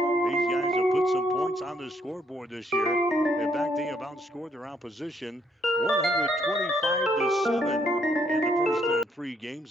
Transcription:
Already playing: F4
0.33 F4
0.63 F4
0.73 F#4
2.72 G4
2.86 F4
3.11 D#4
3.25 D4
5.64 A#4
5.89 D5
6.04 F5
6.28 D#5
6.43 D5
6.55 D#5
6.69 D5
6.83 C5
7.06 A4
7.20 G4
7.45 A#3
7.61 D4
7.86 F4
8.03 D#4
8.16 D4
8.30 D#4
8.43 F4
8.66 A4
8.83 A#4

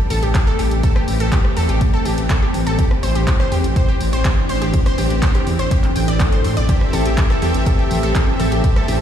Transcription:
Already playing: E3 G3 A3 C4 G4
0.10 A1 A4 A5, open hi-hat
0.23 A1 G4 G5, closed hi-hat
0.35 kick, clap, closed hi-hat
0.47 A4 A5
0.59 A1 G4 G5, open hi-hat
0.71 A1, closed hi-hat
0.83 A4 A5, kick, closed hi-hat
0.96 G4 G5, cross-stick
1.08 A1, open hi-hat
1.20 A1 A4 A5, closed hi-hat
1.32 G4 G5, kick, clap, closed hi-hat
1.45 cross-stick
1.57 E2 A4 A5, open hi-hat
1.69 A1 G4 G5, closed hi-hat
1.81 kick, closed hi-hat
1.94 A4 A5
2.05 A1 G4 G5, open hi-hat
2.18 A1, closed hi-hat
2.30 A4 A5, kick, clap, closed hi-hat
2.42 G4 G5
2.54 A1, open hi-hat
2.67 A1 A4 A5, closed hi-hat
2.79 G3 D4 G4 G5, kick, closed hi-hat
2.91 cross-stick
3.03 A1 C5 C6, open hi-hat
3.15 A1 G4 G5, closed hi-hat
3.27 kick, clap, closed hi-hat
3.40 C5 C6, cross-stick
3.52 E2 G4 G5, open hi-hat
3.64 A1, closed hi-hat
3.76 C5 C6, kick, closed hi-hat
3.89 G4 G5
4.01 A1, open hi-hat
4.13 A1 C5 C6, closed hi-hat
4.25 G4 G5, kick, clap, closed hi-hat
4.49 A1 C5 C6, open hi-hat
4.62 A1 G4 G5, closed hi-hat
4.74 kick, closed hi-hat
4.86 C5 C6, cross-stick, closed hi-hat
4.98 A1 G4 G5, open hi-hat
5.10 A1, closed hi-hat
5.22 C5 C6, kick, clap, closed hi-hat
5.35 G4 G5, cross-stick, closed hi-hat
5.47 E2, open hi-hat
5.59 A1 C5 C6, closed hi-hat
5.71 G4 G5, kick, closed hi-hat, swell
5.84 clap, closed hi-hat
5.96 A1 G5 G6, open hi-hat
6.08 A1 D5 D6, closed hi-hat
6.20 kick, clap, closed hi-hat
6.32 C5 C6, closed hi-hat
6.44 A2 C6, open hi-hat
6.57 A1 D5 D6, closed hi-hat
6.69 A3 C4 G4 A4 E5 G5, kick, closed hi-hat
6.81 cross-stick
6.93 A1 A4 A5, open hi-hat, high conga
7.06 A1 G4 G5, closed hi-hat
7.18 kick, clap, closed hi-hat
7.30 A4 A5, cross-stick
7.42 E2 C4 G4 A4 E5 G5, open hi-hat
7.54 A1, closed hi-hat, high conga
7.66 A4 A5, kick, closed hi-hat
7.79 G4 G5
7.91 A1, open hi-hat, low conga
8.03 A1 A4 A5, closed hi-hat
8.15 G4 G5, kick, clap, closed hi-hat
8.28 high conga
8.39 A1 A4 A5, open hi-hat, low conga
8.52 A1 G4 G5, closed hi-hat
8.64 C4 G4 A4 E5, kick, closed hi-hat
8.76 A4 A5, cross-stick
8.88 A1 G4 G5, open hi-hat, high conga

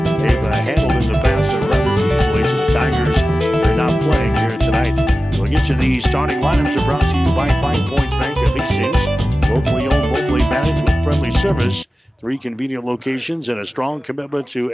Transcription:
Already playing: E2 E3 G3 E4 G4
0.05 B3 E5, closed hi-hat, low conga, shekere
0.17 D3, closed hi-hat
0.28 C2 C3 C5, kick, cross-stick, closed hi-hat, low agogo, shekere
0.42 low conga, shekere
0.51 A2 E3 G5, cross-stick, closed hi-hat, low agogo, shekere
0.66 C5, closed hi-hat
0.77 C2 G3 E5, kick, closed hi-hat, shekere
0.89 G5, cross-stick, high conga, low agogo
1.00 E4, closed hi-hat, low conga, shekere
1.14 E5, closed hi-hat, high conga
1.24 G1 G2 D4 G4 B4, kick, cross-stick, closed hi-hat, low agogo, shekere
1.37 D5, high conga
1.48 D3 G5, closed hi-hat, shekere
1.62 A4, closed hi-hat, high conga
1.66 F#4
1.71 D2 B3 G4 D5, kick, cross-stick, closed hi-hat, low agogo, shekere
1.76 D4
1.85 G2 B5
1.96 G4 A4, closed hi-hat, low conga, shekere
2.01 F#4
2.09 C2 D5, closed hi-hat
2.19 D2 D3 A3 D4 F#4 F#5, kick, cross-stick, closed hi-hat, low agogo, shekere
2.33 A4, low conga, shekere
2.43 C3 A3 A4, cross-stick, closed hi-hat, low agogo, shekere
2.48 F#4
2.58 F#5, closed hi-hat
2.67 D2 B3 A4, kick, closed hi-hat, shekere
2.80 D4, cross-stick, high conga, low agogo
2.92 F#4 F#5, muted steel-string acoustic guitar stroke, closed hi-hat, low conga, shekere
2.97 D4
3.05 F#4 A4, closed hi-hat, high conga
3.14 E2 G4 E5, kick, cross-stick, closed hi-hat, low agogo, shekere
3.19 E4
3.29 high conga
3.40 E3 E4 A4 B4, closed hi-hat, shekere
3.53 E5, closed hi-hat, high conga
3.63 B1 G3 G5, kick, cross-stick, closed hi-hat, low agogo, shekere
3.76 E3, shekere
3.88 B3 E4 G4 E5, closed hi-hat, high conga, low conga, shekere
4.01 D3, closed hi-hat, shekere
4.11 C2 C3 E3 G3 C4 E4 C5, kick, cross-stick, closed hi-hat, low agogo, shekere
4.25 low conga
4.34 A2 E3 G5, cross-stick, closed hi-hat, low agogo, shekere
4.50 muted clean electric guitar stroke, closed hi-hat, shekere
4.60 C2 G3 E5, kick, closed hi-hat, shekere
4.72 G5, cross-stick, high conga, low agogo, shekere
4.84 E4, closed hi-hat, shekere
4.97 E5, closed hi-hat, high conga, shekere
5.07 G1 G2 D3 B3, kick, cross-stick, closed hi-hat, low agogo, shekere
5.11 D4 G4
5.32 D4, closed hi-hat, high conga, low conga, shekere
5.46 D2, closed hi-hat
5.55 E4, kick, cross-stick, closed hi-hat, low agogo, shekere
5.70 G4, high conga
5.80 B1 D4, closed hi-hat, high conga, low conga, shekere
5.94 closed hi-hat
6.04 D2 F#4, muted steel-string acoustic guitar stroke, kick, cross-stick, closed hi-hat, low agogo, shekere
6.28 D4, cross-stick, closed hi-hat, low agogo, shekere
6.42 D2 E4, closed hi-hat
6.53 D4 F#4, kick, closed hi-hat, shekere
6.65 cross-stick, low agogo
6.76 A1 F#4 A4, closed hi-hat, low conga, shekere
6.90 F#4, closed hi-hat, high conga
7.00 E2 G4, kick, cross-stick, closed hi-hat, low agogo, shekere
7.14 F#4
7.25 B3 E4, closed hi-hat, high conga, low conga, shekere
7.38 B1 D4, closed hi-hat
7.48 B3 E4, kick, cross-stick, closed hi-hat, low agogo, shekere
7.63 F#4, high conga
7.73 G2 B3 A4, closed hi-hat, high conga, low conga, shekere
7.86 F#4, closed hi-hat
7.96 C2 C3 G4, kick, cross-stick, closed hi-hat, low agogo, shekere
8.12 G#4
8.21 C4 A4, cross-stick, closed hi-hat, low agogo, shekere
8.35 C2 B4, closed hi-hat
8.44 B2 C5, kick, closed hi-hat, shekere
8.59 E4, cross-stick, low agogo
8.69 G2 A2 G4, closed hi-hat, low conga, shekere
8.83 C5, closed hi-hat
8.93 G1 G2 D3 B3 D4 G4 B4, kick, cross-stick, closed hi-hat, low agogo, shekere
9.07 D5
9.17 D4, closed hi-hat, high conga, low conga, shekere
9.32 D2, closed hi-hat
9.42 G4, kick, cross-stick, closed hi-hat, low agogo, shekere
9.56 high conga
9.66 A1 D4 E5, closed hi-hat, high conga, low conga, shekere
9.80 C#5, closed hi-hat
9.90 D2 D3 D5, kick, cross-stick, closed hi-hat, low agogo, shekere
10.03 A4
10.14 D4 F#4, cross-stick, closed hi-hat, low agogo, shekere
10.28 D2 D4, closed hi-hat
10.39 D4 E4, kick, closed hi-hat, shekere
10.51 cross-stick, low agogo
10.63 D2 D4, closed hi-hat, low conga, shekere
10.76 closed hi-hat, high conga
10.87 E2, kick, cross-stick, closed hi-hat, low agogo, shekere
11.11 B3, closed hi-hat, high conga, shekere
11.24 B1, closed hi-hat
11.35 B3, kick, cross-stick, closed hi-hat, low agogo, shekere
11.49 high conga
11.59 G2 B3, closed hi-hat, low conga, shekere
11.73 closed hi-hat

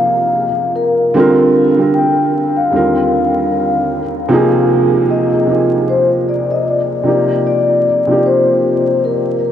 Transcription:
Already playing: C3 F3 A#3 D#4 G#4 F5
0.76 A#4
1.14 D3 G3 C4
1.18 F4 A#4
1.77 D3 G3 C4
1.81 F4 A#4
1.94 G5
2.57 F5
2.71 D#2 D3 G3 C4
2.75 F4 A#4
4.29 C3 F3 A#3
4.33 D#4 G#4
5.11 D#5
5.46 C3 F3 A#3
5.50 D#4 G#4
5.89 C5
6.29 D5
6.51 D#5
6.68 D5
7.04 C3 F3 A#3 D#4
7.09 G4
7.47 D5
8.07 C3 F3 A#3
8.11 D#4 G4
8.26 C5
9.05 A#4

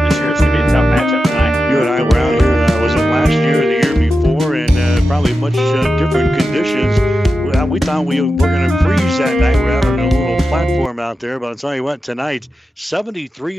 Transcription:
Already playing: D4
0.10 D#3 A#3 D4 G4 C5, snare, closed hi-hat
0.39 D2 D#3 A#3 D4 D#4 G4 A#4, closed hi-hat
0.67 A#1 D4, closed hi-hat
0.96 C4 D#4, closed hi-hat
1.24 D#3 A#3 D4 G4 D5, snare, closed hi-hat
1.38 D#2
1.54 D#3 A#3 G4 D5, closed hi-hat
1.82 F4, closed hi-hat
1.97 D#3 A#3 G4 D5
2.10 D#2 A#3 D#4, kick, closed hi-hat
2.39 D#2 D4 D#4, kick, closed hi-hat
2.68 F4, snare, closed hi-hat
2.83 D#3 A#3 G4 D5
2.96 G2 D#4, snare, closed hi-hat
3.25 D#3 A#3, closed hi-hat
3.54 G4, closed hi-hat
3.83 D#4, snare, closed hi-hat
3.96 D#2
4.10 F4, closed hi-hat
4.25 D#3
4.39 D#4, snare, closed hi-hat
4.68 F2 D4, kick, crash
4.96 kick, closed hi-hat
5.24 A#2 D#4, snare, closed hi-hat
5.54 C4 G4, closed hi-hat
5.82 D#2 D#4 G#4, closed hi-hat
6.11 F4 G4, closed hi-hat
6.25 D3
6.40 G#3 D#4, snare, closed hi-hat
6.68 closed hi-hat
6.82 G#2
6.96 G4, kick, closed hi-hat
7.25 F2 F4, kick, closed hi-hat
7.53 C4, kick, closed hi-hat
7.81 F3 D#4, snare, closed hi-hat
8.11 C4, closed hi-hat
8.39 F2 F4, closed hi-hat
8.67 D4 D#4, closed hi-hat
8.80 F2
8.86 D4
8.96 C4, snare, closed hi-hat
9.25 A#3 C4, snare, closed hi-hat
9.39 C2
9.54 G#3 D4, kick, closed hi-hat
9.81 A#1 G3 C4, kick, closed hi-hat
9.98 F3
10.11 kick, closed hi-hat
10.38 D2 D4, snare, closed hi-hat
10.68 F4, closed hi-hat

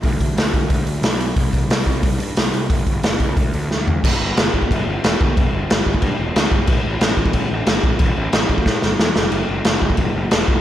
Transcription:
0.03 D2, kick, open hi-hat
0.20 D2, kick, open hi-hat
0.37 D2, snare, open hi-hat
0.54 D2, kick, open hi-hat
0.69 D2, kick, open hi-hat
0.86 D2, open hi-hat
1.02 B1, snare, open hi-hat
1.21 open hi-hat
1.36 C2, kick, open hi-hat
1.53 kick, open hi-hat
1.68 C2, snare, open hi-hat
1.86 C2, kick, open hi-hat
2.03 C2, kick, open hi-hat
2.18 G2, open hi-hat
2.37 C2, snare, open hi-hat
2.53 C2, open hi-hat
2.70 G1, kick, open hi-hat
2.87 G1, kick, open hi-hat
3.03 G1, snare, open hi-hat
3.20 C#2, kick, open hi-hat
3.37 D2, kick, open hi-hat
3.53 D2, open hi-hat
3.71 D2, snare
3.88 floor tom
4.03 G1, kick, crash
4.21 G1
4.37 G1, snare, crash
4.54 G1, kick
4.62 kick
4.71 G1, kick, crash
4.87 G1
5.04 E1, snare, crash
5.21 G1, kick
5.37 G1, kick, crash
5.53 G1
5.70 G1, snare, crash
5.86 G1, kick
5.94 kick
6.02 G2, kick, crash
6.19 E1
6.36 D2, snare, crash
6.51 G1, kick
6.67 A1, kick, crash
6.86 A1
7.01 A1, snare, crash
7.17 A1, kick
7.26 kick
7.33 A1, kick, crash
7.51 A1
7.66 G1, snare, crash
7.83 A1, kick
7.99 A1, kick, crash
8.17 A1
8.33 A1, snare, crash
8.49 A1, kick
8.58 kick
8.66 A2, kick, snare
8.82 G1, snare
8.99 E2, snare
9.16 F#1, snare
9.32 F#1, crash
9.49 F#1
9.65 F#1, snare, crash
9.82 F#1, kick
9.90 kick
9.97 F#1, kick, crash
10.15 F#1
10.31 E1, snare, crash
10.48 F#1, kick

